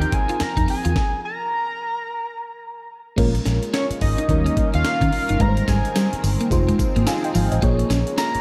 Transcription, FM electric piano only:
0.00 0.91 F3 medium
0.00 0.92 C4 medium
0.00 0.92 D#4 medium
0.00 0.92 A#4 medium
3.16 4.26 G#3 medium
3.16 4.27 C#4 medium
3.16 4.27 F4 medium
3.16 4.27 A#4 medium
4.28 4.36 F#3 medium
4.28 5.38 C#4 medium
4.28 5.38 D#4 medium
4.28 5.39 A#4 medium
4.35 5.40 G3 medium
5.39 6.49 G3 medium
5.39 6.49 G#3 medium
5.39 6.49 D#4 medium
5.39 5.49 B4 medium
5.48 6.51 C5 medium
6.50 7.60 G#3 medium
6.50 7.60 D#4 medium
6.50 7.60 F4 medium
6.50 7.06 C5 medium
7.07 7.23 F5 medium
7.07 7.23 G#5 medium
7.24 7.35 D#5 medium
7.24 7.35 G5 medium
7.35 7.51 F5 medium
7.52 7.78 C5 medium
7.52 7.78 D#5 medium
7.61 8.41 A#3 medium
7.61 8.41 F4 medium
7.61 8.41 G#4 medium
7.61 8.41 C#5 medium

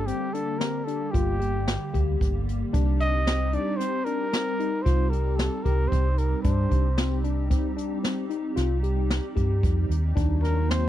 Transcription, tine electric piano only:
0.07 0.28 C4 medium
0.35 0.55 D4 medium
0.60 0.81 C4 medium
0.87 1.08 D4 medium
1.13 1.34 F4 medium
1.40 1.81 G4 medium
1.94 2.35 G4 medium
2.73 3.15 D4 medium
3.27 3.47 C4 medium
3.54 3.74 D4 medium
3.80 4.00 C4 medium
4.06 4.27 D4 medium
4.33 4.53 C4 medium
4.60 4.80 D#4 medium
4.86 5.06 F4 medium
5.12 5.53 G4 medium
5.65 6.06 G4 medium
6.45 6.86 D4 medium
6.97 7.18 C4 medium
7.24 7.45 D4 medium
7.50 7.71 C4 medium
7.76 7.97 D4 medium
8.03 8.24 C4 medium
8.30 8.51 D#4 medium
8.56 8.77 F4 medium
8.83 9.24 G4 medium
9.36 9.77 G4 medium
10.16 10.57 D4 medium
10.69 10.88 C4 medium

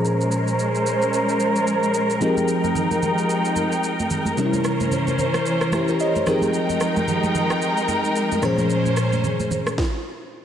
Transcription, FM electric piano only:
0.00 1.90 A#2 medium
0.00 1.90 F3 medium
0.00 1.91 C#4 medium
0.00 1.91 G#4 medium
0.00 1.95 C5 medium
2.21 4.33 F3 medium
2.21 4.33 C4 medium
2.21 4.34 D#4 medium
2.21 4.34 G4 medium
2.21 4.34 G#4 medium
2.21 4.35 A#4 medium
4.37 6.23 C3 medium
4.37 6.23 G3 medium
4.37 6.23 C#4 medium
4.37 4.46 D#4 medium
4.37 5.71 A#4 medium
4.46 5.73 E4 medium
5.73 5.88 E4 medium
5.73 5.88 G4 medium
5.73 5.98 C6 medium
5.89 6.00 G4 medium
5.89 6.00 A#4 medium
6.01 6.15 A#4 medium
6.01 6.15 C#5 medium
6.01 6.50 D#5 medium
6.16 6.42 C5 medium
6.26 8.39 F3 medium
6.26 8.39 C4 medium
6.26 8.39 D#4 medium
6.26 8.39 G4 medium
6.26 8.40 G#4 medium
6.26 8.40 A#4 medium
8.42 9.75 A#2 medium
8.42 9.75 F3 medium
8.42 9.76 C#4 medium
8.42 9.76 G#4 medium
8.42 9.76 C5 medium

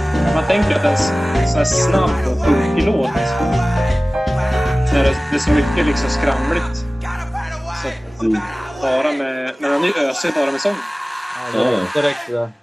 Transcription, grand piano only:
0.00 0.23 F4 soft
0.00 0.23 G4 medium
0.13 0.26 D#3 medium
0.13 0.25 F3 medium
0.13 0.26 A#3 medium
0.13 0.26 D4 medium
0.26 0.95 A#4 medium
0.26 0.49 D5 medium
0.26 0.31 F5 medium
0.48 0.96 D5 medium
0.48 0.84 D#5 medium
0.48 0.86 G#5 medium
0.84 1.54 C5 soft
0.84 1.54 D#5 soft
0.84 1.36 G5 medium
0.99 1.53 D#3 soft
0.99 1.53 G3 medium
0.99 1.54 A3 soft
0.99 1.54 C4 medium
1.35 1.56 F5 medium
1.57 1.70 D#5 medium
1.72 2.40 F#4 soft
1.72 2.40 A4 soft
1.72 2.26 C#5 medium
1.94 2.05 D#3 medium
1.94 2.06 F#3 medium
1.94 2.06 A3 medium
1.94 2.06 D#4 medium
2.43 2.98 F3 medium
2.43 2.98 G3 medium
2.43 2.98 A#3 medium
2.43 2.98 D4 medium
2.43 3.12 F4 medium
2.43 3.12 G4 medium
2.43 2.98 D5 medium
3.14 3.85 A#4 medium
3.14 3.85 D5 medium
3.14 3.38 F5 medium
3.37 3.51 D#3 medium
3.37 3.51 F3 medium
3.37 3.51 A#3 medium
3.37 3.52 F4 medium
3.37 3.52 G5 medium
3.51 3.73 F5 medium
3.75 4.13 C5 medium
3.75 4.13 D#5 medium
3.75 4.14 A5 medium
4.13 4.64 C5 medium
4.13 4.41 D#5 medium
4.13 4.43 G5 medium
4.42 4.52 D#5 medium
4.53 5.30 A4 medium
4.53 5.30 D#5 soft
4.53 5.04 F#5 medium
4.92 5.05 D#3 medium
4.92 5.05 F#3 medium
4.92 5.06 A3 medium
4.92 5.06 C#4 medium
5.48 8.92 A#2 medium
5.48 8.94 G#3 soft
5.48 8.94 C4 medium
5.48 8.96 D4 medium
5.48 8.88 D5 medium
5.92 9.32 F4 soft
5.99 9.40 G#4 soft
6.07 9.47 C5 soft
6.16 9.56 F5 soft
6.27 9.67 G#5 soft
6.37 9.77 C6 soft
6.49 9.89 F6 soft
6.61 10.01 G#6 soft

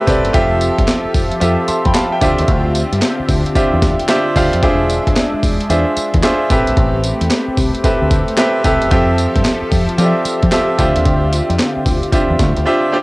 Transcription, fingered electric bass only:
0.07 0.21 C2 loud
0.24 0.32 F#1 loud
0.34 0.69 F1 loud
0.79 0.86 G1 medium
1.05 muted fingered electric bass stroke soft
1.15 1.28 F1 medium
1.41 1.55 F2 loud
1.68 muted fingered electric bass stroke medium
1.86 1.93 F2 loud
2.21 2.35 D2 loud
2.39 2.46 D#2 medium
2.48 2.83 D2 loud
2.92 3.00 G2 loud
3.20 muted fingered electric bass stroke soft
3.29 3.42 D2 medium
3.55 muted fingered electric bass stroke soft
3.73 3.94 E2 loud
4.36 4.49 D2 medium
4.54 4.61 F2 medium
4.63 4.97 E1 loud
5.07 5.14 G1 medium
5.34 muted fingered electric bass stroke soft
5.43 5.57 E1 medium
5.70 5.83 E2 loud
5.97 muted fingered electric bass stroke soft
6.14 6.21 E2 loud
6.50 6.64 A1 medium
6.68 6.75 A#1 medium
6.77 7.11 A1 loud
7.21 7.28 E2 medium
7.48 muted fingered electric bass stroke soft
7.57 7.71 C2 medium
7.84 muted fingered electric bass stroke medium
8.02 8.22 D2 loud
8.65 8.78 C2 medium
8.82 8.89 F#1 medium
8.91 9.26 F2 loud
9.36 9.43 G2 medium
9.62 muted fingered electric bass stroke soft
9.72 9.85 F2 medium
9.98 10.12 F3 loud
10.25 muted fingered electric bass stroke soft
10.43 10.50 F3 loud
10.79 10.92 D2 medium
10.96 11.03 D#2 medium
11.06 11.40 D2 loud
11.50 11.57 F2 loud
11.77 muted fingered electric bass stroke soft
11.86 11.99 D2 medium
12.30 12.37 E2 medium
12.39 12.53 D2 loud
12.57 12.64 D2 loud

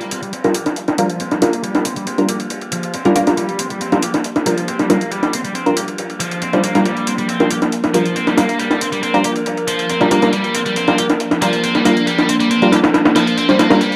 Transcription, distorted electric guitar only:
0.00 0.10 G3 medium
0.11 0.16 C4 medium
0.23 0.30 G3 medium
0.33 0.54 C4 medium
0.55 0.59 G4 medium
0.98 1.19 F3 medium
1.20 1.30 C4 medium
1.31 1.38 G3 medium
1.42 1.63 A#3 medium
1.64 1.84 G3 medium
1.85 1.90 C4 medium
1.97 2.04 G3 medium
2.07 2.28 C4 medium
2.29 2.33 G4 medium
2.72 2.93 F3 medium
2.94 3.04 C4 medium
3.05 3.12 G3 medium
3.16 3.36 A#3 medium
3.38 3.58 G3 medium
3.59 3.64 C4 medium
3.71 3.77 G3 medium
3.81 4.02 C4 medium
4.03 4.07 G4 medium
4.47 4.67 F3 medium
4.68 4.78 C4 medium
4.79 4.86 G3 medium
4.90 5.11 A#3 medium
5.12 5.32 G3 medium
5.33 5.38 C4 medium
5.45 5.51 G3 medium
5.55 5.76 C4 medium
5.76 5.81 G4 medium
6.20 6.41 F3 medium
6.42 6.52 C4 medium
6.53 6.60 G3 medium
6.64 6.84 A#3 medium
6.86 7.06 G3 medium
7.07 7.12 C4 medium
7.19 7.25 G3 medium
7.29 7.49 C4 medium
7.51 7.55 G4 medium
7.94 8.15 F3 medium
8.16 8.26 C4 medium
8.28 8.34 G3 medium
8.38 8.58 A#3 medium
8.60 8.80 G3 medium
8.81 8.86 C4 medium
8.93 8.99 G3 medium
9.03 9.23 C4 medium
9.25 9.29 G4 medium
9.68 9.89 F3 medium
9.90 10.00 C4 medium
10.01 10.08 G3 medium
10.11 10.32 A#3 medium
10.33 10.54 G3 medium
10.55 10.59 C4 medium
10.66 10.73 G3 medium
10.77 10.97 C4 medium
10.98 11.03 G4 loud
11.42 11.62 F3 medium
11.63 11.74 C4 medium
11.75 11.82 G3 medium
11.85 12.06 A#3 medium
12.07 12.28 G3 medium
12.29 12.33 C4 medium
12.40 12.47 G3 medium
12.50 12.71 C4 medium
12.72 12.77 G4 medium
13.16 13.36 F3 medium
13.37 13.47 C4 medium
13.48 13.56 G3 medium
13.59 13.80 A#3 medium
13.81 13.96 G3 medium

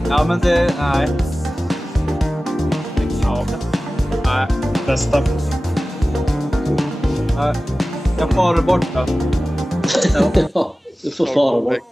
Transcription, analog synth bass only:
0.00 0.12 A#1 medium
0.18 0.38 A#2 loud
0.55 0.65 A#1 medium
0.81 0.91 D2 medium
0.93 1.04 C2 loud
1.06 1.16 D2 medium
1.19 1.50 D#2 loud
1.57 1.67 F2 medium
1.95 2.15 D#2 medium
2.21 2.41 D#3 loud
2.59 2.69 D#2 medium
2.71 2.81 D#3 loud
2.97 3.07 D#2 medium
3.10 3.20 F1 medium
3.23 3.53 G1 loud
3.61 3.71 A#1 medium
3.99 4.19 G1 medium
4.25 4.45 G2 loud
4.63 4.73 G1 medium
4.87 4.98 C2 medium
5.00 5.10 A#1 medium
5.13 5.23 C2 medium
5.26 5.56 D2 loud
5.64 5.74 F2 loud
6.02 6.22 D2 medium
6.28 6.48 D3 loud
6.66 6.76 D2 medium
6.78 6.88 D3 loud
7.04 7.14 D2 medium
7.17 7.27 A1 medium
7.29 7.59 A#1 loud
7.68 7.78 C2 medium
8.05 8.26 A#1 medium
8.31 8.51 A#2 loud
8.70 8.79 A#1 medium
8.94 9.05 D2 loud
9.08 9.18 C2 medium
9.20 9.30 D2 loud
9.33 9.63 D#2 loud
9.71 9.81 F2 medium
10.09 10.29 D#2 medium
10.35 10.47 D#3 loud

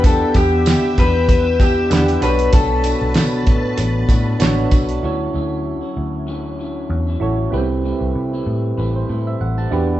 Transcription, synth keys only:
0.00 0.85 D4 medium
0.00 0.86 G4 medium
0.00 0.87 B4 medium
0.00 0.86 F#5 medium
1.90 2.20 D4 medium
1.90 2.22 G4 medium
1.90 2.23 B4 medium
1.90 2.22 F#5 medium
2.21 3.35 D4 medium
2.21 3.35 F#4 medium
2.21 3.35 A4 medium
2.21 3.36 C#5 medium
4.39 4.97 D4 medium
4.39 4.97 F#4 medium
4.39 4.97 A4 medium
4.39 4.98 C#5 loud
5.03 6.16 E4 medium
5.03 6.17 F#4 medium
5.03 6.17 A4 medium
5.03 6.17 C#5 medium
7.20 7.49 E4 medium
7.20 7.50 F#4 medium
7.20 7.50 A4 medium
7.20 7.51 C#5 medium
7.51 7.59 B3 medium
7.51 8.66 E4 medium
7.51 8.66 G4 medium
7.51 8.67 B4 medium
7.58 8.69 C4 medium
8.78 8.94 B4 medium
8.96 9.26 C5 medium
9.27 9.40 E5 medium
9.41 9.57 F#5 medium
9.58 9.88 A5 medium
9.71 9.99 D4 medium
9.71 9.99 F#4 medium
9.71 9.99 G4 medium
9.71 9.99 B4 medium

